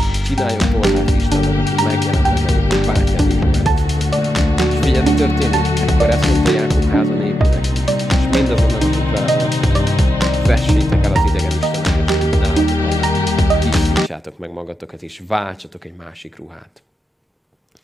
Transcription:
Already playing: 808-style bass G1, tine electric piano G2, string section A#2 A#3 G4, synth pluck A#5
0.03 closed hi-hat
0.14 closed hi-hat
0.26 closed hi-hat
0.38 tine electric piano G3, synth pluck G5, closed hi-hat
0.49 closed hi-hat
0.61 808-style bass G1, tine electric piano A#3, kick, snare, clap, closed hi-hat
0.84 tine electric piano D4, synth pluck G4, snare, clap, closed hi-hat
0.96 closed hi-hat
1.08 808-style bass G1, tine electric piano G2, kick, closed hi-hat
1.20 closed hi-hat
1.32 tine electric piano D3, synth pluck D4, closed hi-hat
1.43 closed hi-hat
1.67 closed hi-hat
1.78 tine electric piano G2, synth pluck A#5, closed hi-hat
1.90 closed hi-hat
2.02 closed hi-hat
2.13 808-style bass D2, kick, closed hi-hat
2.25 tine electric piano G3, synth pluck G5, closed hi-hat
2.37 closed hi-hat
2.49 808-style bass G1, tine electric piano A#3, kick, closed hi-hat
2.72 tine electric piano D4, synth pluck G4, snare, clap, closed hi-hat
2.84 closed hi-hat
2.95 808-style bass G1, tine electric piano G2, kick, closed hi-hat
3.07 closed hi-hat
3.19 808-style bass G1, tine electric piano D3, synth pluck D4, kick, closed hi-hat
3.31 closed hi-hat
3.42 808-style bass D2, kick
3.54 closed hi-hat
3.66 808-style bass D2, tine electric piano D3, string section A3 F#4, synth pluck A5, kick, closed hi-hat
3.78 closed hi-hat
3.89 closed hi-hat
4.01 closed hi-hat
4.12 tine electric piano A3, synth pluck D5, closed hi-hat
4.24 closed hi-hat
4.36 808-style bass D2, tine electric piano D4, kick, snare, clap, closed hi-hat
4.59 synth pluck F#4, tine electric piano D5, snare, clap, closed hi-hat
4.71 closed hi-hat
4.83 808-style bass D2, tine electric piano D3, kick, closed hi-hat
4.95 closed hi-hat
5.06 tine electric piano F#3, synth pluck D4, closed hi-hat
5.18 closed hi-hat
5.42 closed hi-hat
5.53 tine electric piano D3, synth pluck A5, closed hi-hat
5.65 808-style bass D#2, closed hi-hat
5.77 808-style bass D2, closed hi-hat
5.88 808-style bass D2, kick, closed hi-hat
6.00 tine electric piano A3, synth pluck D5, closed hi-hat
6.12 closed hi-hat
6.23 808-style bass D2, tine electric piano D4, kick, snare, clap, closed hi-hat, open hi-hat
6.35 closed hi-hat
6.47 synth pluck F#4, tine electric piano D5, snare, clap, closed hi-hat
6.59 closed hi-hat
6.70 808-style bass D2, tine electric piano D3, kick, closed hi-hat
6.82 closed hi-hat
6.94 tine electric piano F#3, synth pluck D4
7.41 808-style bass C2, tine electric piano C3, string section C4 D#4, synth pluck D#5, kick
7.45 closed hi-hat
7.53 closed hi-hat
7.64 closed hi-hat
7.76 closed hi-hat
7.88 tine electric piano G3, synth pluck D5, closed hi-hat
7.99 closed hi-hat
8.11 808-style bass C2, tine electric piano C4, kick, snare, clap, closed hi-hat
8.34 synth pluck C5, tine electric piano D5, snare, clap, closed hi-hat
8.46 closed hi-hat
8.58 808-style bass C2, tine electric piano C3, kick, closed hi-hat
8.70 closed hi-hat
8.81 tine electric piano D#3, synth pluck D#4, closed hi-hat
8.93 closed hi-hat
9.17 closed hi-hat
9.28 tine electric piano C3, synth pluck D#5, closed hi-hat
9.40 closed hi-hat
9.52 closed hi-hat
9.63 808-style bass G2, kick, closed hi-hat
9.75 tine electric piano G3, synth pluck D5, closed hi-hat
9.87 closed hi-hat
9.99 808-style bass C2, tine electric piano C4, kick, closed hi-hat
10.22 synth pluck C5, tine electric piano D5, snare, clap, closed hi-hat
10.34 closed hi-hat
10.45 808-style bass C2, tine electric piano C3, kick, closed hi-hat
10.57 closed hi-hat
10.69 808-style bass C2, tine electric piano D#3, synth pluck D#4, kick, closed hi-hat
10.81 closed hi-hat
10.92 808-style bass G2, kick
11.04 closed hi-hat
11.16 808-style bass D#2, string section D#3 A#3 G4, tine electric piano D#3, synth pluck A#5, kick, closed hi-hat
11.27 closed hi-hat
11.39 closed hi-hat
11.51 closed hi-hat
11.62 tine electric piano A#3, synth pluck D#5, closed hi-hat
11.74 closed hi-hat
11.86 808-style bass D#2, tine electric piano D#4, kick, snare, clap, closed hi-hat
12.09 synth pluck G4, tine electric piano D#5, snare, clap, closed hi-hat
12.21 closed hi-hat
12.33 808-style bass D#2, tine electric piano D#3, kick, closed hi-hat
12.45 closed hi-hat
12.56 tine electric piano G3, synth pluck D#4, closed hi-hat
12.68 closed hi-hat
12.92 closed hi-hat
13.03 tine electric piano D#3, synth pluck A#5, closed hi-hat
13.15 808-style bass F#2, closed hi-hat
13.27 808-style bass D#2, closed hi-hat
13.38 808-style bass D#2, kick, closed hi-hat
13.50 tine electric piano A#3, synth pluck D#5, closed hi-hat
13.62 closed hi-hat
13.73 808-style bass D#2, tine electric piano D#4, kick, snare, clap, closed hi-hat, open hi-hat
13.85 closed hi-hat
13.97 synth pluck G4, tine electric piano D#5, snare, clap, closed hi-hat

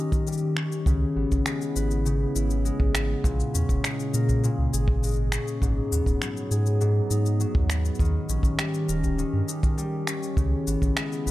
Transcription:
Already playing: ambient pad D#3 C#4 G4, harp D#3 C#4 D#4 A#4
0.12 kick, shaker
0.27 harp G3, shaker
0.32 shaker
0.37 shaker
0.57 harp C#4, finger snap
0.72 shaker
0.86 sub bass C#2, harp C#3, ambient pad C#3 B3 E4, kick, shaker
1.16 sub bass G#1, harp B3
1.32 sub bass G#1, kick, shaker
1.46 harp G#3, finger snap, shaker
1.61 shaker
1.76 sub bass G#1, harp B4, shaker
1.91 shaker
2.05 harp C#3, shaker
2.35 sub bass G#1, harp E4, shaker
2.50 shaker
2.65 harp G#3, shaker
2.80 sub bass G#1, kick
2.94 harp B3, finger snap, shaker
3.24 sub bass A#1, harp A#2, ambient pad C#3 A#3 G#4, kick, shaker
3.40 shaker
3.54 sub bass E2, harp C#4, shaker
3.69 sub bass E1, kick, shaker
3.84 harp G#3, finger snap, shaker
4.00 shaker
4.14 sub bass A#2, harp A#4, shaker
4.29 kick, shaker
4.44 harp A#2, shaker
4.58 sub bass C#2
4.73 sub bass G#1, harp G#4, shaker
4.88 kick
5.03 harp G#3, shaker
5.06 shaker
5.08 shaker
5.11 shaker
5.13 shaker
5.16 shaker
5.32 harp C#4, finger snap, shaker
5.48 shaker
5.62 sub bass G#1, harp G#2, ambient pad F#3 B3, kick, shaker
5.92 sub bass D#2, harp B3, shaker
6.06 sub bass D#1, kick, shaker
6.22 harp F#3, finger snap, shaker
6.37 shaker
6.51 sub bass G#2, harp G#4, shaker
6.66 shaker
6.81 harp G#2, shaker
7.10 sub bass G#2, harp D#4, shaker
7.26 shaker
7.40 harp F#3, shaker
7.55 sub bass D#2, kick
7.70 harp B3, finger snap, shaker
7.85 shaker
7.95 shaker
7.99 sub bass D#2, ambient pad D#3 C#4 G4, harp D#3, kick, shaker
8.05 shaker
8.29 sub bass A#1, harp C#4, shaker
8.43 sub bass A#1, kick, shaker
8.59 harp G3, finger snap, shaker
8.74 shaker
8.89 sub bass D#1, harp A#4, shaker
9.04 kick, shaker
9.18 harp D#3, shaker
9.33 sub bass G2
9.48 harp D#4, shaker
9.63 kick, shaker
9.78 harp G3, shaker
10.07 harp C#4, finger snap, shaker
10.23 shaker
10.37 sub bass C#2, harp C#3, ambient pad C#3 B3 E4, kick, shaker
10.67 sub bass G#1, harp B3, shaker
10.82 sub bass G#1, kick, shaker
10.97 harp G#3, finger snap, shaker
11.12 shaker
11.26 sub bass G#1, harp B4, shaker

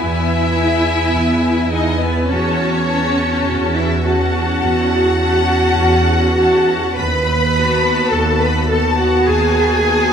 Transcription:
Already playing: viola section B3 E4, violin section G#5
0.00 double bass section E2, cello section E4, violin section E5
0.56 viola section B3 E4, violin section G#5
1.14 double bass section E2
1.72 viola section B3 E4, cello section D#4, violin section D#5 G#5
2.00 cello section B3, violin section B4
2.30 double bass section E2, cello section C#4, viola section C#4 F#4, violin section C#5 A5
2.89 viola section C#4 F#4, violin section A5
3.49 double bass section E2
3.76 cello section E4, violin section E5
4.04 viola section C#4 F#4, cello section F#4, violin section F#5 A5
4.62 double bass section E2
5.19 viola section C#4 F#4, violin section A5
5.75 double bass section E2
6.37 viola section C#4 F#4, violin section A5
6.96 double bass section D#2, cello section B4, violin section B5
7.55 viola section B3 F#4, violin section A5
8.11 double bass section D#2, cello section A4, violin section A5
8.41 cello section B4, violin section B5
8.70 viola section B3 F#4, cello section A4, violin section A5
8.98 cello section F#4, violin section F#5
9.27 double bass section D#2, cello section G#4, violin section G#5
9.86 viola section B3 F#4, violin section A5

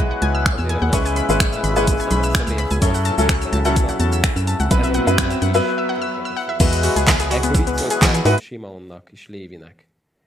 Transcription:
Already playing: fm bass B1, accordion E3 F#3 G#3 B3 F#4, grand piano G#3 E4 F#4 B4
0.11 synth pluck F#5
0.22 fm bass C#2, synth pluck G#5, closed hi-hat
0.35 synth pluck E6
0.46 finger snap, kick, closed hi-hat
0.58 fm bass E2, synth pluck E6
0.69 synth pluck G#5, closed hi-hat
0.82 fm bass D#2, synth pluck F#5
0.93 fm bass C#2, accordion C#3 E4, grand piano G#3 C#4 E4 B4, synth pluck C#5, kick, closed hi-hat, shaker
1.06 synth pluck G#5, shaker
1.16 synth pluck B5, closed hi-hat, shaker
1.29 fm bass G#1, grand piano G#3 C#4 E4 B4, shaker
1.40 synth pluck C#7, finger snap, kick, closed hi-hat, shaker
1.53 synth pluck E6, shaker
1.64 fm bass G#1, synth pluck B5, closed hi-hat, shaker
1.76 grand piano G#3 C#4 E4 B4, synth pluck G#5, shaker
1.87 kick, closed hi-hat, shaker
2.00 synth pluck G#5, shaker
2.11 fm bass B1, synth pluck B5, closed hi-hat, shaker
2.23 synth pluck E6, shaker
2.35 finger snap, kick, closed hi-hat, shaker
2.47 fm bass C#2, synth pluck E6, shaker
2.58 synth pluck B5, closed hi-hat, shaker
2.71 fm bass C#2, synth pluck G#5, shaker
2.82 fm bass F#2, grand piano F#3 C#4 E4 A4, accordion F#3 A3, synth pluck C#5, kick, closed hi-hat, swell, shaker
2.94 synth pluck F#5, shaker
3.05 synth pluck A5, closed hi-hat, shaker
3.18 fm bass C#2, grand piano F#3 C#4 E4 A4, shaker
3.29 synth pluck C#7, finger snap, kick, closed hi-hat, shaker
3.42 synth pluck E6, shaker
3.53 fm bass C#2, synth pluck A5, closed hi-hat, shaker
3.65 grand piano F#3 C#4 E4 A4, synth pluck F#5, shaker
3.76 kick, closed hi-hat, shaker
3.89 synth pluck F#5, shaker
4.00 fm bass E2, synth pluck A5, closed hi-hat, shaker
4.12 synth pluck E6, shaker
4.24 finger snap, kick, closed hi-hat, shaker
4.36 fm bass F#2, synth pluck E6, shaker
4.47 synth pluck A5, closed hi-hat, shaker
4.60 fm bass C#2, synth pluck F#5, shaker
4.71 fm bass B1, grand piano F#3 B3 E4 B4, accordion F#3 B3, synth pluck B4, kick, closed hi-hat, shaker
4.83 synth pluck E5, shaker
4.94 synth pluck F#5, closed hi-hat, shaker
5.07 fm bass F#2, grand piano F#3 B3 E4 B4, shaker
5.18 synth pluck B6, finger snap, kick, closed hi-hat, shaker
5.31 synth pluck E6, shaker
5.42 fm bass F#2, synth pluck F#5, closed hi-hat, shaker
5.54 grand piano F#3 B3 E4 B4, synth pluck E5, shaker
5.78 synth pluck E5
5.89 synth pluck F#5
6.02 synth pluck E6
6.25 synth pluck E6
6.37 synth pluck F#5
6.49 synth pluck E5
6.60 fm bass E2, accordion E3 F#3 G#3 B3 F#4, synth pluck E3, grand piano G#3 E4 F#4 B4, kick, crash, shaker
6.73 closed hi-hat, shaker
6.83 synth pluck F#4, open hi-hat, shaker
6.96 fm bass C#2, synth pluck G#4, closed hi-hat, shaker
7.07 synth pluck E5, kick, snare, clap, shaker
7.20 synth pluck G#4, closed hi-hat, shaker
7.31 synth pluck F#4, open hi-hat, shaker
7.43 synth pluck B3, closed hi-hat, shaker
7.54 synth pluck E3, kick, shaker
7.67 synth pluck B3, closed hi-hat, shaker
7.78 clap, open hi-hat, shaker
7.90 synth pluck G#4, closed hi-hat, shaker
8.02 fm bass E3, kick, snare, clap, shaker
8.14 synth pluck G#4, closed hi-hat, shaker
8.25 fm bass G#2, grand piano G#3 E4 F#4 B4, synth pluck F#4, open hi-hat, shaker

